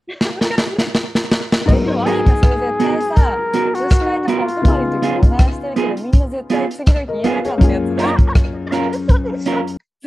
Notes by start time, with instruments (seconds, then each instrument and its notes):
0.21 snare
0.41 snare
0.58 snare
0.78 snare
0.95 snare
1.15 snare
1.31 snare
1.52 snare
1.66 grand piano G#2 B3 D#4, kick, crash
1.71 grand piano F#3 A#4
2.06 clean electric guitar B3 F#4 A#4, flugelhorn G#4, closed hi-hat
2.26 kick, closed hi-hat
2.43 kick, cross-stick, closed hi-hat
2.80 clean electric guitar B3 F#4 A#4, closed hi-hat
3.00 closed hi-hat
3.16 flugelhorn A#4, kick, closed hi-hat
3.38 muted clean electric guitar stroke
3.53 clean electric guitar B3 F#4 A#4, closed hi-hat
3.75 flugelhorn F#4, closed hi-hat
3.90 kick, cross-stick, closed hi-hat
4.28 clean electric guitar B3 F#4 A#4, flugelhorn F4, closed hi-hat
4.48 closed hi-hat
4.62 grand piano C#3 B3 D#4, kick, closed hi-hat
4.66 grand piano F4 G#4
5.02 clean electric guitar B3 F4 G#4, closed hi-hat
5.23 kick, closed hi-hat
5.39 kick, cross-stick, closed hi-hat
5.76 clean electric guitar B3 F4 G#4, closed hi-hat
5.97 closed hi-hat
6.13 kick, closed hi-hat
6.50 clean electric guitar B3 F4 G#4, closed hi-hat
6.71 closed hi-hat
6.86 kick, cross-stick, closed hi-hat
7.08 grand piano A#4 D#5
7.24 clean electric guitar B3 F4 G#4, grand piano B4 F5, closed hi-hat
7.45 grand piano G#4 C#5, muted clean electric guitar stroke, closed hi-hat
7.58 grand piano F#2 G#3 C#4, kick, closed hi-hat
7.63 grand piano A#3 F4 G#4
7.98 clean electric guitar C#4 F4 A#4, closed hi-hat
8.18 kick, closed hi-hat
8.35 kick, cross-stick, closed hi-hat
8.72 clean electric guitar C#4 F4 A#4, cross-stick, closed hi-hat
8.93 closed hi-hat
9.09 kick, closed hi-hat
9.30 muted clean electric guitar stroke
9.46 clean electric guitar C#4 F4 A#4, closed hi-hat
9.67 closed hi-hat